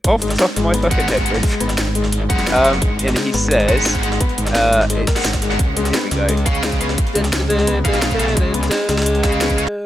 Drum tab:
HH |x---x-x-x---x---x-x-x-x-x-x-x---|x-x-x-x-x---x---x---x-x-x-x-x---|x---x-x-x---x---x-x-x-x-x-x-x---|x-x-x-x-x---x---x---x-x-x-x-x---|
SD |------o-o---o-----------o-----o-|------o-o-----o-------o-o---o-o-|------o-o---o-----------o-----o-|------o-o-----o-----o-o-o-o-o-o-|
BD |o-------------------o-----o-----|o-------------------o-----o-----|o-------------------o-----o-----|o-------------------o-----o-----|

HH |x---x-x-x---x---x-x-x-x-x-x-x---|x-x-x-x-x---x---x---x-x-x-x-x---|x---x-x-x---x-xxx-x-x-x-x-x-x---|
SD |------o-o---o-----------o-----o-|------o-o-----o-------o-o---o-o-|------o-o---o-oo----o---o-------|
BD |o-------------------o-----o-----|o-------------------o-----o-----|o-------------------o-----o-----|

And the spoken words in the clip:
off the top of my fucking head with. Um, and he says, uh, "It's here we go." I